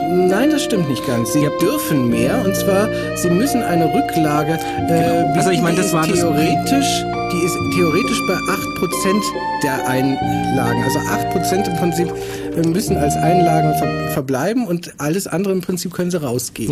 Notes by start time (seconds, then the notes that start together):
Already playing: A1 F4 C5 F5
0.28 D#4 F4 C5 D5
0.75 D#4 F4 C5
1.21 F4 C5
1.65 D#4 F4 C5
2.10 A#1 D5
2.56 F4 A#4
3.02 D4 F4 A#4 D#5
3.45 D4 F4 A#4 F5
3.91 F4 A#4
4.34 D4 F4 A#4 G5
4.78 A1 F5
5.22 F#4 C5
5.67 D#4 F#4 C5 D#5
6.14 A#1 F5
6.64 F4 A#4
7.14 D4 F4 A#4 D6
7.60 A1
8.03 F#4 C5
8.47 D4 F#4 C5
8.91 D4 F#4 C5 C6
9.34 F#4 C5 A5
9.76 D4 F#4 C5 F#5
10.21 A#1 G5
10.65 G4 A#4 A#5
11.09 D4 G4 A#4 F5
11.53 D4 G4 A#4 G5
11.97 G4 A#4
12.42 D4 G4 A#4
12.87 D#2 F5
13.34 G4 A#4
13.81 D4 G4 A#4 D#5